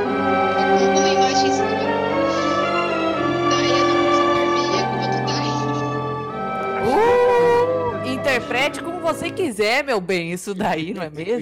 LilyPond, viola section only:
\new Staff \with { instrumentName = "Viola section" } { \time 3/4 \key d \minor \tempo 4 = 58 g'4. a'16 bes'16 cis''16 d''16 f''16 e''16 | d''4. g'8 a'4 | g'4 f'16 e'8. d'16 cis'8. | }